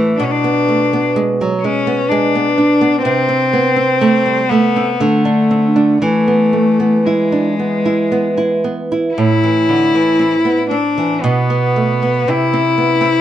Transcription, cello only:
Already playing: A3
0.17 D4
0.25 C#4
0.31 D4
1.61 C#4
2.08 D4
3.02 C4
4.49 B3
4.99 A3
6.03 A3
7.05 G#3
9.14 E4
10.70 D4
11.22 B3
12.29 E4

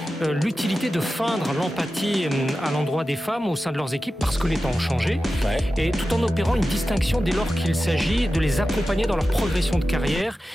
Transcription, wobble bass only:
0.07 E1
0.59 E2
0.76 E2
1.45 E1
1.97 E1
2.49 D2
4.21 E1
4.73 E2
5.24 E1
5.59 E1
5.76 B1
5.93 E1
6.11 E2
6.62 E1
6.97 E1
7.49 E2
8.00 E1
8.35 E1
8.52 B1
8.69 E1
8.87 E1
9.21 F#1
9.73 E1

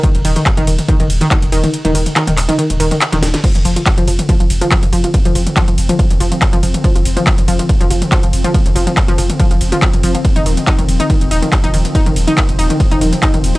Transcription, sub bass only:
0.15 D#1
0.25 D#1
0.57 D#1
0.67 D#1
1.00 D#1
1.10 D#1
1.42 D#1
1.52 D#1
1.85 D#1
1.95 D#1
2.27 D#1
2.37 D#1
2.70 D#1
2.80 D#1
3.13 D#1
3.22 D#1
3.55 F1
3.65 F1
3.98 F1
4.08 F1
4.40 F1
4.50 F1
4.83 F1
4.93 F1
5.25 F1
5.35 F1
5.68 F1
5.78 F1
6.10 F1
6.20 F1
6.53 F1
6.63 F1
6.95 F1
7.05 F1
7.38 F1
7.48 F1
7.81 F1
7.91 F1
8.23 F1
8.33 F1
8.66 F1
8.76 F1
9.08 F1
9.18 F1
9.51 F1
9.61 F1
9.93 F1
10.03 F1
10.36 D#1
10.46 D#1
10.78 D#1
10.88 D#1
11.21 D#1
11.31 D#1
11.64 D#1
11.74 D#1
12.06 D#1
12.16 D#1
12.49 D#1
12.59 D#1
12.91 D#1
13.01 D#1
13.34 D#1
13.44 D#1

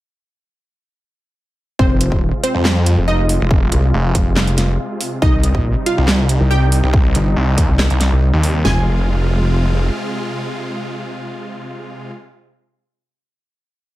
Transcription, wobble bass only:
1.79 F1
2.12 D#1
2.97 F1
3.72 C2
4.15 F1
5.22 C2
5.55 A#1
6.40 C2
7.15 G1
7.69 C2
8.12 C2
8.65 F1

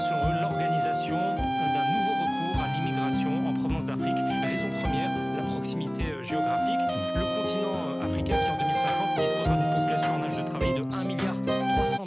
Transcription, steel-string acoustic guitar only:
Already playing: D#3 F3 A#3 D#4
0.22 D#3
0.50 G4
0.80 F3
1.08 D#4
1.39 C3
1.66 D4
1.96 G3
2.26 C4
2.53 C3
2.84 G4
3.13 G3
3.42 D4
3.72 C3
3.99 E4
4.29 G3
4.58 A#3
4.87 C3
5.16 G4
5.43 G3
5.72 D4
5.86 E4
6.00 F3
6.30 D#4
6.58 C4
6.87 C4
7.14 F3
7.44 G#4
7.74 C4
8.01 D#4
8.32 D#3
8.61 A#3
8.90 F3
9.17 G4
9.45 D#3
9.76 D#4
10.05 F3
10.33 G4
10.62 C3
10.89 C4
11.19 G3
11.48 G4
11.78 C3

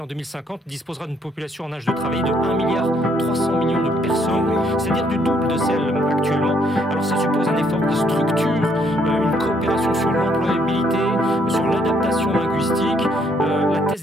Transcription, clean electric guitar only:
1.87 G3 B3 E4 B4
3.04 G3 B3 E4 B4
3.74 G3 B3 E4 B4
4.90 G3 B3 E4 B4
5.59 G3 B3 D4 B4
6.76 G3 B3 D4 B4
7.45 E3 A3 D4 A4
8.62 E3 A3 D4 A4
9.32 G3 B3 E4 B4
10.48 G3 B3 E4 B4
11.18 G3 B3 E4 B4
12.34 G3 B3 E4 B4
13.04 G3 B3 D4 B4

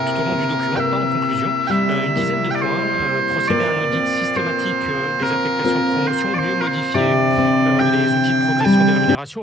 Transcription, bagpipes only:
Already playing: A#4
0.76 E5 G5
1.67 E5 G5
2.51 D5 G5
2.62 C5
3.48 D5
4.36 C5
5.23 A#4
6.07 C5
6.34 D5
6.38 C5
6.61 A#4
6.67 C5
6.95 D5
7.79 G5
8.60 A5
8.64 G5

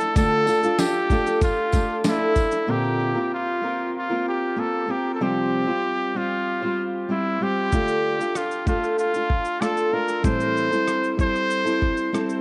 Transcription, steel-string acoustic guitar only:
Already playing: A3 D4 E4 A4
0.15 D3 A3 D4 F4 A4
0.47 A3 D4 F4 A4
0.63 D4 F4 A4
1.10 A3 D4 F4 A4
1.73 A3 D4 F4 A4
2.05 A3 D4 A4
2.67 A#2 D3 A#3 C4 F4 A#4
3.15 A#3 C4 F4 A#4
3.62 A#3 C4 F4 A#4
4.10 A#3 C4 F4 A#4
4.56 A#3 C4 F4
4.88 A#3 C4 F4 A#4
5.20 C3 F3 G3 C4 F4 C5
5.67 G3 C4 F4 C5
6.15 G3 C4 F4 C5
6.62 G3 C4 F4 C5
7.09 G3 C4 C5
7.40 G3 C4 F4 C5
7.72 D3 A3 D4 F4 A4
8.19 D4 F4 A4
8.66 A3 D4 F4 A4
9.13 D4 F4 A4
9.61 A3 D4 F4 A4
9.93 D4 F4
10.23 A2 E3 G3 C4 E4 A4
10.71 G3 C4 E4 A4
11.17 G3 C4 E4 A4
11.65 G3 C4 E4 A4
12.12 G3 C4 E4 A4

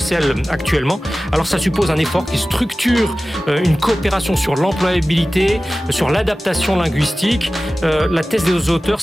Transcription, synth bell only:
0.67 D6
1.05 D6
1.74 C#6
2.05 C6
2.42 B5
2.96 A#5
3.34 C#6
4.34 A5
4.72 A5
5.40 G5
5.71 G5
6.09 F5
6.63 F5
7.01 D#5
8.00 D6
8.38 D6

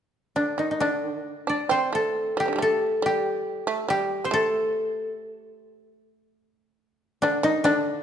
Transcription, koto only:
0.36 D4
0.59 D#4
0.71 D#4
0.80 D4
1.49 D5
1.71 C5
1.95 A4
2.40 G4
2.62 A4
3.06 G4
3.90 G4
4.25 C5
4.33 A4
7.22 D4
7.44 D#4
7.64 D4

